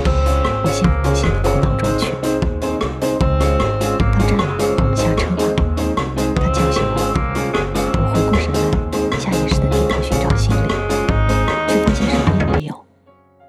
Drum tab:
CC |x-----------------------|------------------------|------------------------|------------------------|
HH |---x-----x-----x-----x--|---x-----x-----x-----x--|---x-----x-----x-----x--|---x-----x-----x-----x--|
SD |------r-----------r-----|------r-----------r-----|---r--r-----------r-----|------r-----------r-----|
T2 |------------------------|------------------------|------------------------|------------------------|
FT |------------------------|------------------------|------------------------|------------------------|
BD |o-----------o-----------|o-----------o-----------|o-----------o-----------|o-----------o-----------|

CC |------------------------|------------------------|------------------------|------------------------|
HH |---x-----x-----x-----x--|---x-----x-----x-----x--|---x-----x-----x-----x--|---x-----x--------------|
SD |---r--r-----------r-----|------r-----------r-----|------r-----------r-----|------r-----o-o-o-------|
T2 |------------------------|------------------------|------------------------|------------------o-----|
FT |------------------------|------------------------|------------------------|--------------------o-o-|
BD |o-----------o-----------|o-----------o-----------|o-----------o-----------|o-----------o-----------|